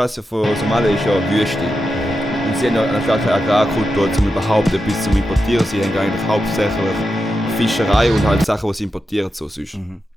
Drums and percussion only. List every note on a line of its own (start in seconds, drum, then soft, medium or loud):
4.18 kick loud
4.18 closed hi-hat medium
4.42 closed hi-hat soft
4.66 snare medium
4.66 closed hi-hat medium
4.89 closed hi-hat medium
5.12 kick medium
5.12 closed hi-hat medium
5.36 kick medium
5.36 closed hi-hat medium
5.59 snare loud
5.59 closed hi-hat medium
5.83 closed hi-hat medium
7.93 kick loud
7.93 crash medium
8.18 closed hi-hat medium
8.40 closed hi-hat medium